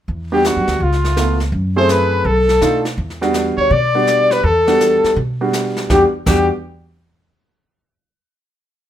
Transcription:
0.08 upright bass E2, brush sweep, kick
0.32 upright piano G3 B3 D4 F#4, trumpet G4, flugelhorn G4
0.45 trumpet F#4, flugelhorn F#4, snare, hi-hat pedal
0.56 upright bass F#2
0.67 upright bass D2, snare
0.80 upright bass C#2, trumpet F4, brush sweep, kick
0.84 flugelhorn F4
0.92 snare
1.05 snare
1.16 upright piano A3 B3 E4 F4, snare, hi-hat pedal
1.40 snare
1.52 upright bass F#2, brush sweep, kick
1.76 upright piano A3 C4 E4 G#4, trumpet C5, flugelhorn C5
1.89 trumpet B4, flugelhorn B4, snare, hi-hat pedal
2.25 upright bass B1, trumpet A4, flugelhorn A4, brush sweep, kick
2.49 snare
2.61 upright bass B2, upright piano A3 D4 D#4 F4, snare, hi-hat pedal
2.85 snare
2.98 upright bass E2, brush sweep, kick
3.10 snare
3.21 upright piano G3 B3 D4 F#4, snare
3.34 snare, hi-hat pedal
3.57 upright bass D2, trumpet C#5, flugelhorn C#5
3.70 upright bass B2, trumpet D5, flugelhorn D5, brush sweep, kick
3.95 upright piano G3 B3 D4 F#4
4.07 snare, hi-hat pedal
4.31 trumpet B4, flugelhorn B4, snare
4.43 upright bass E2, trumpet A4, flugelhorn A4, brush sweep, kick
4.67 upright piano G3 B3 D4 F#4, snare
4.81 snare, hi-hat pedal
5.04 muted upright bass stroke, snare
5.16 upright bass B2, brush sweep, kick
5.41 upright piano G3 B3 D4 F#4
5.53 snare, hi-hat pedal
5.77 snare
5.90 upright bass E2, upright piano G3 B3 D4 F#4, trumpet G4, flugelhorn G4, kick, snare
6.26 upright bass E2, upright piano G3 B3 D4 F#4, trumpet G4, flugelhorn G4, kick, snare, crash

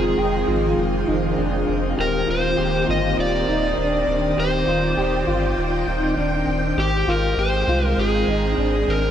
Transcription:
Already playing: sub bass F1, string machine D#3 F3 G#3 C4 F4, clean electric guitar F4, electric slide guitar G#4
0.18 sub bass F1, clean electric guitar G5
0.47 sub bass G#1, clean electric guitar F4
0.78 sub bass F1
1.08 sub bass F1, clean electric guitar D#4
1.37 sub bass F1, clean electric guitar D4
1.69 sub bass F1
1.97 sub bass D#1, string machine A#3 G4, clean electric guitar G4, electric slide guitar A#4
2.27 sub bass D#1, clean electric guitar F4, electric slide guitar C5
2.57 sub bass D#1, clean electric guitar G4
2.87 sub bass G1, clean electric guitar F4, electric slide guitar D#5
3.18 sub bass D#1, electric slide guitar D5
3.47 sub bass D#1, clean electric guitar D#4
3.77 sub bass D#1, clean electric guitar D4
4.08 sub bass D#1
4.37 sub bass D#1, clean electric guitar G4, electric slide guitar C5, string machine D5 G5
4.67 sub bass D#1, clean electric guitar F4
4.97 sub bass D#1, clean electric guitar G4
5.27 sub bass G1, clean electric guitar F4
5.58 sub bass D#1
5.87 sub bass D#1, clean electric guitar D#4
6.17 sub bass D#1, clean electric guitar D4
6.47 sub bass D#1
6.77 sub bass G#1, string machine G#3 C4, clean electric guitar G4, electric slide guitar G4
7.07 sub bass G#1, clean electric guitar F4, electric slide guitar A#4
7.37 sub bass G#1, clean electric guitar G4, electric slide guitar C5
7.67 sub bass C2, clean electric guitar F4
7.86 electric slide guitar A#4
7.97 sub bass G#1, electric slide guitar G#4
8.28 sub bass G#1, clean electric guitar D#4
8.58 sub bass G#1, clean electric guitar D4
8.88 sub bass G#1, electric slide guitar A#4

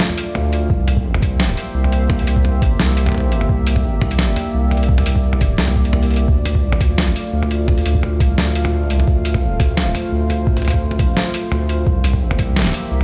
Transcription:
Already playing: analog synth pad A3 F4 D5 F5
0.10 mid tom
0.18 closed hi-hat
0.35 sub bass D2, mid tom
0.53 closed hi-hat
0.70 sub bass C2, analog synth pad A#3 G4 C5 E5, kick
0.88 closed hi-hat, mid tom
0.97 kick
1.14 mid tom
1.22 sub bass C2, kick, closed hi-hat
1.40 snare
1.49 mid tom
1.57 open hi-hat
1.74 sub bass C2
1.84 mid tom
1.92 closed hi-hat
2.10 kick, mid tom
2.19 open hi-hat
2.27 sub bass C2, closed hi-hat
2.36 kick
2.45 mid tom
2.62 kick, closed hi-hat
2.79 sub bass C2, snare, mid tom
2.97 closed hi-hat
3.06 mid tom
3.09 mid tom
3.12 mid tom
3.14 mid tom
3.18 mid tom
3.20 mid tom
3.32 closed hi-hat
3.41 mid tom
3.49 sub bass C2, analog synth pad D5, kick
3.67 closed hi-hat
3.76 kick, mid tom
4.01 sub bass C2, kick, mid tom
4.11 closed hi-hat
4.19 snare
4.36 mid tom, open hi-hat
4.54 sub bass C2
4.71 closed hi-hat, mid tom
4.77 closed hi-hat
4.83 closed hi-hat
4.89 kick
4.98 mid tom, open hi-hat
5.06 sub bass C2, closed hi-hat
5.16 kick
5.33 mid tom
5.41 kick, closed hi-hat
5.58 sub bass C2, snare
5.68 mid tom
5.76 kick
5.85 closed hi-hat
5.93 mid tom
6.03 open hi-hat
6.10 closed hi-hat
6.14 closed hi-hat
6.16 closed hi-hat
6.28 sub bass D2, analog synth pad A3 F4 F5, kick
6.45 closed hi-hat, mid tom
6.55 kick
6.72 mid tom
6.81 sub bass D2, kick, closed hi-hat
6.98 snare
7.08 mid tom
7.16 open hi-hat
7.33 sub bass D2
7.43 mid tom
7.51 closed hi-hat
7.68 kick, mid tom
7.78 open hi-hat
7.86 sub bass D2, closed hi-hat
7.95 kick
8.03 mid tom
8.20 kick, closed hi-hat
8.38 sub bass D2, snare, mid tom
8.55 closed hi-hat
8.65 mid tom
8.86 sub bass C#2
8.90 closed hi-hat
9.00 mid tom
9.08 sub bass D2, analog synth pad C5, kick
9.25 closed hi-hat
9.34 kick, mid tom
9.60 sub bass D2, kick, closed hi-hat, mid tom
9.77 snare
9.95 mid tom, open hi-hat
10.12 sub bass D2
10.30 closed hi-hat, mid tom
10.47 kick
10.57 mid tom, open hi-hat
10.62 sub bass D2, closed hi-hat, mid tom
10.68 closed hi-hat, mid tom
10.70 kick, closed hi-hat
10.91 mid tom
10.99 kick, closed hi-hat
11.17 snare
11.34 closed hi-hat
11.52 sub bass D2, mid tom
11.69 closed hi-hat
11.86 sub bass C2, analog synth pad A#3 G4 E5, kick
12.04 closed hi-hat, mid tom
12.13 kick
12.31 mid tom
12.39 sub bass C2, kick, closed hi-hat
12.56 snare
12.59 snare
12.62 snare
12.65 snare, mid tom
12.67 snare
12.69 snare
12.72 snare, open hi-hat
12.91 sub bass C2
13.01 mid tom

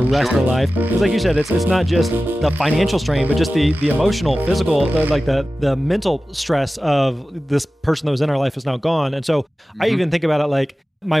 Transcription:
0.02 fingered electric bass A#1, high conga, long guiro
0.31 fingered electric bass F2, upright piano D4 F4 A#4, high conga, short guiro
0.46 high conga, short guiro
0.61 fingered electric bass F2, high conga, long guiro
0.76 upright piano D4 F4 A#4, high conga
0.90 fingered electric bass A#1, upright piano D4 F4 A#4, high conga, short guiro
1.05 upright piano D4 F4 A#4, short guiro
1.21 fingered electric bass A#1, high conga, long guiro
1.50 fingered electric bass F2, upright piano D4 F4 A#4, high conga, short guiro
1.66 high conga, short guiro
1.80 fingered electric bass F2, high conga, long guiro
1.96 upright piano D4 F4 A#4, high conga
2.11 fingered electric bass A#1, upright piano D4 F4 A#4, high conga, short guiro
2.25 upright piano D4 F4 A#4, short guiro
2.40 fingered electric bass D#2, high conga, long guiro
2.70 fingered electric bass A#1, upright piano D#4 G4 A#4, high conga, short guiro
2.86 short guiro
3.01 fingered electric bass A#1, high conga, long guiro
3.16 upright piano D#4 G4 A#4
3.30 fingered electric bass D#2, upright piano D#4 G4 A#4, high conga, short guiro
3.46 upright piano D#4 G4 A#4, short guiro
3.61 fingered electric bass D#2, high conga, long guiro
3.90 fingered electric bass A#1, upright piano D#4 G4 A#4, high conga, short guiro
4.06 high conga, short guiro
4.21 fingered electric bass A#1, high conga, long guiro
4.35 upright piano D#4 G4 A#4
4.50 fingered electric bass D#2, upright piano D#4 G4 A#4, high conga, short guiro
4.65 upright piano D#4 G4 A#4, short guiro
4.79 fingered electric bass A#1, upright piano D4 F4 A#4, low conga, long guiro

